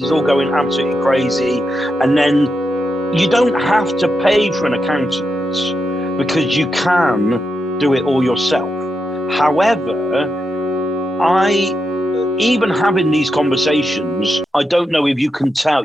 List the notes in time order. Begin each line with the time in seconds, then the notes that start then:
Already playing: F#2 F#3 G#4 B4
4.45 F#2 F#3
5.26 F#4
14.22 C#5